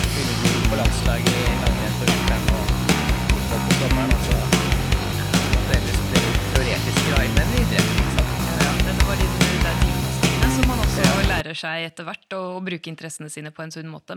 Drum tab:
CC |x---------------|----------------|----------------|----------------|
HH |--o-o-o-o-o-o-o-|o-o-o-o-o-o-o-o-|o-o-o-o-o-o-o-o-|o-o-o-o-o-o-o-o-|
SD |----o-------o---|----o-------o---|----o----o--o---|----o----o--o---|
BD |o-----o-o-o---o-|o-----o-o-o---o-|o-----o-o-o---o-|o-----o-o-o---o-|

CC |x---------------|----------------|----------------|
HH |--o-o-o-o-o-o-o-|o-o-o-o-o-o-o-o-|o-o-o-o-o-o-o-o-|
SD |----o-------o---|----o-------o---|----o-------o---|
BD |o-----o-o-o---o-|o-----o-o-o---o-|o-----o-o-o---o-|